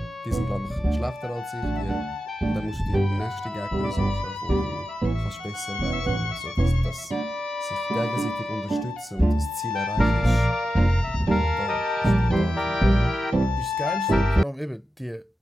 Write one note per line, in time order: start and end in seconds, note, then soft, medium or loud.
0.00 0.28 C#5 medium
0.31 0.54 E1 medium
0.31 0.41 E3 medium
0.31 0.41 B3 medium
0.31 0.41 C#4 soft
0.31 0.41 E4 medium
0.31 0.68 C#5 medium
0.65 0.69 B1 soft
0.70 0.75 C2 soft
0.70 1.25 D5 soft
0.76 0.83 C#2 medium
0.83 1.06 D2 medium
0.83 0.94 D3 medium
0.83 0.93 A3 medium
0.83 0.94 D4 medium
0.83 0.93 F#4 medium
0.83 2.89 A5 medium
1.22 1.29 F#5 medium
1.35 1.77 F#5 medium
1.62 1.85 A1 soft
1.62 1.80 D3 soft
1.62 1.80 A3 soft
1.62 1.80 D4 soft
1.62 1.80 F#4 medium
1.75 1.82 E5 medium
1.88 2.11 D2 medium
1.88 1.98 D3 soft
1.88 1.99 A3 soft
1.88 1.99 D4 soft
1.88 1.99 F#4 soft
1.88 2.25 F#5 medium
2.28 2.65 G5 medium
2.41 2.63 A1 medium
2.41 2.51 D3 medium
2.41 2.50 A3 medium
2.41 2.51 D4 medium
2.41 2.51 F#4 medium
2.68 2.94 A5 medium
2.73 2.79 E1 soft
2.79 2.86 F1 soft
2.86 2.92 F#1 medium
2.93 3.15 G1 medium
2.93 3.02 B2 medium
2.93 3.03 D3 medium
2.93 3.02 G3 medium
2.93 3.03 B3 medium
2.93 3.03 G4 medium
2.93 3.18 G5 medium
2.93 5.07 B5 medium
3.20 3.38 F#5 medium
3.40 3.46 F#5 soft
3.45 3.86 E5 medium
3.71 3.93 D2 soft
3.71 3.89 B2 medium
3.71 3.89 D3 soft
3.71 3.89 G3 soft
3.71 3.89 B3 soft
3.71 3.89 G4 medium
3.84 3.91 D5 medium
3.92 4.06 B2 soft
3.92 3.99 E5 medium
3.97 4.19 G1 medium
3.97 4.06 D3 medium
3.97 4.06 G3 medium
3.97 4.07 B3 medium
3.97 4.07 G4 medium
3.97 4.22 D5 medium
4.24 4.35 B4 medium
4.49 4.71 D2 medium
4.49 4.58 B2 medium
4.49 4.59 D3 medium
4.49 4.59 G3 medium
4.49 4.59 B3 medium
4.49 4.59 G4 medium
4.49 4.86 D5 medium
4.88 5.13 E5 soft
5.01 5.24 A1 medium
5.01 5.11 E3 medium
5.01 5.11 B3 medium
5.01 5.11 C#4 medium
5.01 5.11 E4 medium
5.01 7.12 C#6 medium
5.14 5.39 E5 medium
5.40 5.46 F#5 medium
5.54 5.90 F#5 medium
5.79 6.02 E1 soft
5.79 5.98 E3 soft
5.79 5.98 B3 medium
5.79 5.98 C#4 medium
5.79 5.98 E4 medium
5.92 6.05 E5 medium
6.06 6.28 A1 medium
6.06 6.15 E3 medium
6.06 6.15 B3 medium
6.06 6.15 C#4 medium
6.06 6.16 E4 medium
6.06 6.31 F#5 medium
6.31 6.37 E5 medium
6.45 6.51 D5 soft
6.57 6.80 E1 medium
6.57 6.67 E3 medium
6.57 6.68 B3 medium
6.57 6.68 C#4 medium
6.57 6.68 E4 medium
6.57 6.83 C#5 medium
6.84 6.90 E5 medium
6.97 7.03 E5 medium
7.10 7.20 D3 medium
7.10 7.20 A3 medium
7.10 7.20 D4 medium
7.10 7.20 F#4 medium
7.10 8.64 D5 medium
7.10 8.70 B5 medium
7.90 8.07 D3 soft
7.90 8.07 A3 medium
7.90 8.07 D4 medium
7.90 8.07 F#4 medium
8.16 8.25 D3 medium
8.16 8.25 A3 medium
8.16 8.26 D4 medium
8.16 8.25 F#4 medium
8.69 8.78 D3 medium
8.69 8.78 A3 medium
8.69 8.79 D4 medium
8.69 8.79 F#4 medium
8.69 8.97 A5 medium
8.96 9.21 F#5 medium
9.19 9.42 D2 medium
9.19 9.30 D3 medium
9.19 9.30 A3 medium
9.19 9.30 D4 medium
9.19 9.31 F4 medium
9.24 10.27 A5 loud
9.75 9.86 G5 loud
9.97 10.20 A1 medium
9.97 10.08 D3 medium
9.97 10.08 A3 medium
9.97 10.08 D4 medium
9.97 10.08 F4 medium
9.97 10.99 A#4 medium
9.97 10.51 D5 medium
9.97 10.48 F5 loud
10.23 10.45 A#1 medium
10.23 10.33 F3 medium
10.23 10.34 A#3 medium
10.23 10.34 D4 medium
10.23 10.34 F4 medium
10.23 10.79 F5 medium
10.52 10.63 D5 medium
10.75 10.97 F1 medium
10.75 10.85 F3 medium
10.75 10.86 A#3 medium
10.75 10.86 D4 medium
10.75 10.86 F4 medium
10.75 11.01 F5 medium
10.75 11.29 A#5 loud
11.04 11.13 C2 soft
11.04 11.15 E5 medium
11.14 11.20 C#2 medium
11.20 11.27 D2 medium
11.27 11.49 D#2 medium
11.27 11.36 D#3 medium
11.27 11.36 G3 medium
11.27 11.37 A#3 medium
11.27 11.37 D#4 medium
11.27 11.37 G4 medium
11.27 11.67 A#4 medium
11.27 11.65 F5 loud
11.27 12.32 A5 loud
11.68 12.28 G4 medium
11.68 12.28 A#4 medium
11.68 12.07 D#5 medium
12.04 12.26 A#1 medium
12.04 12.14 D#3 medium
12.04 12.14 G3 medium
12.04 12.14 A#3 medium
12.04 12.14 D#4 medium
12.04 12.14 G4 medium
12.04 12.18 D5 medium
12.30 12.52 E2 medium
12.30 12.39 E3 medium
12.30 12.40 G3 medium
12.30 12.40 E4 medium
12.30 13.30 E4 medium
12.30 12.55 G4 medium
12.30 12.43 C5 medium
12.30 13.34 G5 loud
12.56 13.30 G4 medium
12.56 13.30 A#4 medium
12.56 13.04 D5 medium
12.82 13.04 A#1 loud
12.82 12.91 E3 medium
12.82 12.91 G3 medium
12.82 12.91 E4 medium
13.32 13.55 C2 medium
13.32 13.42 C3 medium
13.32 13.42 E3 medium
13.32 13.42 G3 medium
13.32 13.42 C4 medium
13.32 13.43 E4 loud
13.32 14.40 A5 loud
13.86 13.97 F5 medium
14.08 14.32 G1 medium
14.08 14.19 C3 medium
14.08 14.19 E3 medium
14.08 14.19 G3 medium
14.08 14.19 C4 medium
14.08 14.19 E4 loud
14.08 14.43 G4 medium
14.08 14.43 A#4 medium
14.08 14.43 E5 medium
14.36 14.43 E2 medium
14.36 14.43 E3 medium
14.36 14.43 G3 medium
14.36 14.43 E4 medium
14.36 14.43 G5 loud